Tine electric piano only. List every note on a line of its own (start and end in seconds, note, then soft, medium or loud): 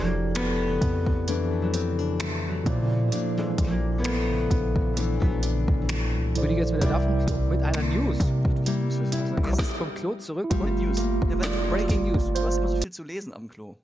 0.00 2.61 F3 medium
0.00 2.62 E4 medium
0.00 2.63 G4 medium
0.00 2.63 A4 medium
0.00 2.64 D5 medium
2.64 6.30 A#2 medium
2.64 6.31 F3 medium
2.64 6.32 E4 medium
2.64 6.32 A4 medium
2.69 6.33 C5 medium
2.69 6.34 D5 medium
6.35 6.81 A#2 medium
6.35 6.82 F3 medium
6.35 6.82 E4 medium
6.35 6.82 A4 medium
6.35 6.83 C5 medium
6.35 6.83 D5 medium
6.79 9.53 C3 medium
6.79 9.54 G3 medium
6.79 9.55 E4 medium
6.84 9.56 A#4 medium
6.84 9.57 D5 medium
10.44 10.51 E4 medium
10.50 10.96 A3 medium
10.50 10.98 F4 medium
10.97 12.84 A3 medium
10.97 12.84 A#3 medium
10.97 11.44 F4 medium
11.43 12.32 F4 medium
11.43 12.38 D5 loud
12.35 12.84 F4 medium
12.35 12.84 C5 loud